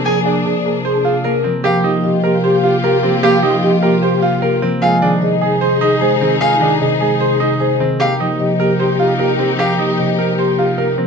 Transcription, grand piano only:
0.00 0.11 C4 medium
0.06 0.31 G#4 medium
0.25 0.51 D4 medium
0.85 1.11 C5 medium
1.05 1.31 F4 medium
1.25 1.50 A#4 medium
1.44 1.70 C4 medium
1.64 1.90 G4 medium
1.84 2.10 D#4 medium
2.24 2.50 A#4 medium
2.44 2.70 C5 medium
2.64 2.89 F4 medium
2.84 3.09 A#4 medium
3.03 3.29 C4 medium
3.23 3.49 G4 medium
3.43 3.69 D#4 medium
3.83 4.09 A#4 medium
4.03 4.28 C5 medium
4.22 4.48 F4 medium
4.42 4.68 A#4 medium
4.62 4.88 C4 medium
4.82 5.08 F4 medium
5.02 5.28 D4 medium
5.41 5.68 G#4 medium
5.61 5.87 C5 medium
5.81 6.07 D#4 medium
6.01 6.27 G#4 medium
6.21 6.47 C4 medium
6.41 6.67 F4 medium
6.61 6.87 D4 medium
7.01 7.27 G#4 medium
7.21 7.46 C5 medium
7.40 7.66 D#4 medium
7.60 7.86 G#4 medium
7.80 8.06 C4 medium
8.00 8.26 G4 medium
8.20 8.46 D#4 medium
8.60 8.86 A#4 medium
8.80 9.05 C5 medium
8.99 9.25 F4 medium
9.19 9.45 A#4 medium
9.39 9.65 C4 medium
9.59 9.85 G4 medium
9.79 10.05 D#4 medium
10.19 10.44 A#4 medium
10.39 10.64 C5 medium
10.59 10.84 F4 medium
10.78 11.04 A#4 medium
10.98 11.06 C4 medium

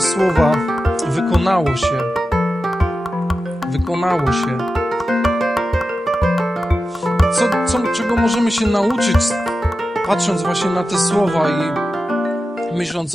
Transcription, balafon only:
0.04 0.37 F4 medium
0.37 0.69 A#3 medium
0.85 1.18 A#4 medium
1.18 1.51 A#3 medium
1.50 2.00 F5 medium
1.67 2.00 F4 medium
1.99 2.32 A#4 medium
2.32 2.64 F3 medium
2.80 3.29 F4 medium
3.12 3.46 F3 medium
3.46 3.95 C5 medium
3.62 3.95 C4 medium
3.94 4.27 F4 medium
4.27 4.60 A#3 medium
4.76 5.25 A#4 medium
5.09 5.41 A#3 medium
5.41 5.90 F5 medium
5.57 5.90 F4 medium
5.89 6.22 A#4 medium
6.22 6.54 F3 medium
6.70 7.03 F4 medium
7.03 7.36 F3 medium
7.36 7.85 C5 medium
7.52 7.85 C4 medium
7.84 8.17 F4 medium
8.17 8.50 A#3 medium
8.65 9.14 A#4 medium
8.98 9.31 A#3 medium
9.31 9.80 F5 medium
9.47 9.80 F4 medium
9.80 10.12 A#4 medium
10.12 10.45 F3 medium
10.29 10.78 A4 medium
10.61 10.94 F4 medium
10.61 11.10 C5 medium
10.94 11.27 F3 medium
11.27 11.76 A#4 medium
11.43 11.76 C4 medium
11.76 12.09 F4 medium
12.09 12.42 A#3 medium
12.25 12.74 D5 medium
12.57 12.91 A#4 medium
12.57 12.92 F5 medium

